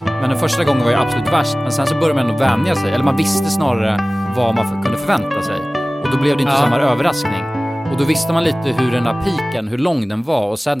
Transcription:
<<
  \new Staff \with { instrumentName = "Clean electric guitar" } { \time 4/4 \key d \major \tempo 4 = 100 d''8. cis''16 d''8 b'16 b'16 d''4 d''4 | b'8 g'2 g'4 a'8 | d''8. cis''8. d''8 b'4 b'4 | a'4 r4. g'4 a'8 | }
  \new Staff \with { instrumentName = "Nylon-string guitar" } { \clef bass \time 4/4 \key d \major a,8 b8 d8 fis'8 a,4 d4 | g,8 d'8 g8 g'8 g,4 g4 | d8 b8 a8 fis'8 d4 a4 | a,8 cis'8 e8 e'8 a,4 e4 | }
>>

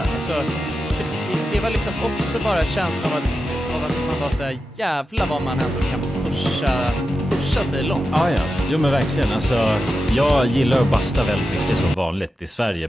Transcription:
<<
  \new Staff \with { instrumentName = "Reed electric piano" } { \time 4/4 \key fis \major \tempo 4 = 140 r1 | r1 | r1 | <cis' fis' ais'>4 <cis' fis' ais'>4 <cis' fis' ais'>8 <cis' fis' ais'>8 <cis' fis' cis''>4 |
<cis' fis' ais'>4 <cis' fis' gis'>4 <cis' fis' ais'>8 <cis' fis' ais'>8 <cis' fis' cis''>4 | <cis' fis' ais'>4 <cis' fis' ais'>4 <cis' fis' ais'>8 <cis' fis' ais'>8 <cis' fis' ais'>4 | <cis' fis' ais'>4 <cis' fis' ais'>4 <cis' fis' ais'>8 <cis' fis' gis'>8 <cis' fis' ais'>4 | }
  \new Staff \with { instrumentName = "Steel-string acoustic guitar" } { \time 4/4 \key fis \major <dis fis ais dis' fis'>8 <ais dis' fis'>8 <dis fis ais dis' fis'>8 <ais dis' fis'>8 <fis ais dis' fis'>8 <ais dis' fis'>8 <dis fis ais dis' fis'>8 <ais dis' fis'>8 | <cis gis cis' eis' gis'>8 <cis' eis' gis'>8 <cis gis cis' eis' gis'>8 <cis' eis' gis'>8 <gis cis' eis' gis'>8 <cis' eis' gis'>8 <cis gis cis' eis' gis'>8 <b e' fis'>8 | <e gis b e' fis'>8 <b e' fis'>8 <e gis b e' fis'>8 <b e' fis'>8 r2 | r1 |
r1 | r1 | r1 | }
  \new Staff \with { instrumentName = "Distorted electric guitar" } { \clef bass \time 4/4 \key fis \major <dis ais>8 <dis ais>8 <dis ais>8 <dis ais>8 <dis bis>8 <dis bis>8 <dis ais>8 <dis ais>8 | <cis gis>8 <cis gis>8 <cis gis>8 <cis gis>8 <cis ais>8 <cis ais>8 <cis gis>8 <e, b,>8 | <e, b,>8 <e, b,>8 <e, b,>8 <e, b,>8 r2 | <fis, cis>16 r16 <fis, cis>16 <fis, cis>16 <fis, cis>8 <b, fis>16 <fis, cis>8 <fis, cis>16 <fis, cis>16 <fis, cis>8 r16 <fis cis' fis'>8 |
<fis, cis>16 r16 <fis, cis>16 <fis, cis>16 <fis, cis>8 <b, fis>16 <fis, cis>8 <fis, cis>16 <fis, cis>16 <fis, cis>8 r16 <fis cis' fis'>8 | <fis, cis>16 r16 <fis, cis>16 <fis, cis>16 <fis, cis>8 <b, fis>16 <fis, cis>16 <bis, g>16 <fis, cis>16 <a, e a>8 <fis, cis fis>8 <e, b,>16 <cis gis>16 | <fis, cis>16 r16 <fis, cis>16 <fis, cis>16 <fis, cis>8 <b, fis>16 <fis, cis>16 <bis, g>16 <fis, cis>16 <a, e a>8 <fis, cis fis>8 <e, b,>16 <cis gis>16 | }
  \new Staff \with { instrumentName = "Picked electric bass" } { \clef bass \time 4/4 \key fis \major dis,8 dis,8 dis,8 dis,8 dis,8 gis,8 dis8 bis,,8 | cis,8 cis,8 cis,8 cis,8 cis,8 fis,8 cis8 e,,8 | e,,8 e,,8 e,,8 dis,8 r2 | fis,,16 r16 fis,,16 fis,,16 fis,,8 b,,16 fis,,8 fis,,16 fis,,16 fis,,8 r16 fis,8 |
fis,,16 r16 fis,,16 fis,,16 fis,,8 b,,16 fis,,8 fis,,16 fis,,16 fis,,8 r16 fis,8 | fis,,16 r16 fis,,16 fis,,16 fis,,8 b,,16 fis,,16 bis,,16 fis,,16 a,,8 fis,,8 e,,16 cis,16 | fis,,16 r16 fis,,16 fis,,16 fis,,8 b,,16 fis,,16 bis,,16 fis,,16 a,,8 fis,,8 e,,16 cis,16 | }
  \new DrumStaff \with { instrumentName = "Drums" } \drummode { \time 4/4 <hh bd>8 hh8 <hh sn>8 hh8 <hh bd>8 hh8 <hh sn>8 <hh bd>8 | <hh bd>8 hh8 <hh sn>8 hh8 <hh bd>8 hh8 <hh sn>8 <hh bd>8 | hh8 hh8 <hh sn>8 hh8 <cymc bd>4 r4 | <cymc bd>4 <rb sn>8 bd8 rb4 <rb sn>8 bd8 |
<bd rb>4 <rb sn>8 <bd sn>8 rb4 <rb sn>8 bd8 | <bd rb>4 <rb sn>8 <bd sn>8 <bd rb>4 <rb sn>8 bd8 | <bd rb>4 <rb sn>8 bd8 <bd rb>4 sn16 tommh16 toml16 tomfh16 | }
>>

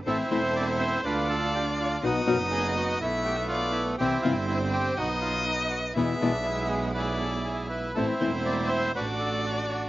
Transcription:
<<
  \new Staff \with { instrumentName = "Violin" } { \time 4/4 \key a \minor \tempo 4 = 121 c''2 d''2 | dis''2 e''4 d''4 | c''2 dis''2 | e''2 d''4. r8 |
c''2 d''2 | }
  \new Staff \with { instrumentName = "Bandoneon" } { \time 4/4 \key a \minor << { a'8 c''8 d''8 c''8 b'8 a'8 g'8 f'8 | fis'8 bes'8 gis'8 fis'8 e'8 g'8 f'8 e'8 | g'8 f'8 e'8 g'8 fis'8 f'8 dis'8 fis'8 | e'8 d'8 e'8 gis'8 b'8 a'8 gis'8 b'8 |
a'8 c''8 d''8 c''8 b'8 a'8 fis'8 fis'8 | } \\ { <c' e'>2 <d' f'>2 | <b dis'>2 <a b>2 | <c' e'>2 <b dis'>2 | <gis b>2 <e' gis'>2 |
<c' e'>2 <d' fis'>2 | } >> }
  \new Staff \with { instrumentName = "String section" } { \time 4/4 \key a \minor <c' e' a'>8 <c' e' a'>4. <d' f' a'>2 | <b dis' fis'>8 <b dis' fis'>4. <a b e'>2 | <g c' e'>8 <g c' e'>4. <fis b dis'>2 | <gis b e'>8 <gis b e'>2.~ <gis b e'>8 |
<a c' e'>8 <a c' e'>4. <a d' fis'>2 | }
  \new Staff \with { instrumentName = "Nylon-string guitar" } { \time 4/4 \key a \minor <e a c' e'>8 <e a c' e'>8 r2. | <b, fis b dis' fis'>8 <b, fis b dis' fis'>8 r2. | <c e g c' e'>8 <c e g c' e'>8 r2. | <b, e gis b e'>8 <b, e gis b e'>8 r2. |
<e a c' e'>8 <e a c' e'>8 r2. | }
  \new Staff \with { instrumentName = "Double bass" } { \clef bass \time 4/4 \key a \minor a,,8 e,,4. d,2 | b,,8 fis,,4. b,,2 | c,8 g,,4. b,,2 | e,8 b,,2.~ b,,8 |
a,,8 e,,4. a,,2 | }
>>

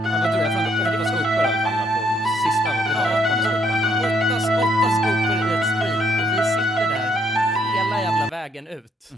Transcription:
<<
  \new Staff \with { instrumentName = "Hurdy-gurdy" } { \time 3/4 \key fis \phrygian \tempo 4 = 152 fis''8 e''8 g''8 fis''8 e''8 fis''8 | e''8 g''8 a''4. b''8 | a''8 g''8 fis''8 e''8 fis''8 e''8 | g''8 fis''8 e''8 fis''8 e''8 b''8 |
a''8 g''8 fis''8 e''8 fis''8 e''8 | g''8 fis''8 e''8 fis''8 e''8 fis''8 | g''8 a''8 b''4 a''4 | }
  \new Staff \with { instrumentName = "Viola da gamba" } { \clef bass \time 3/4 \key fis \phrygian a,2.~ | a,2. | a,2.~ | a,2.~ |
a,2.~ | a,2. | a,2. | }
>>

